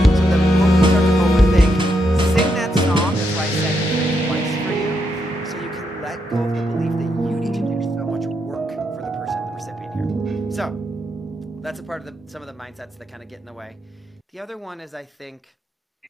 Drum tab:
RD |x-x-x-x---------|----------------|----------------|----------------|
SD |----o---oo-oo-oo|----------------|----------------|----------------|
BD |o------oo-------|----------------|----------------|----------------|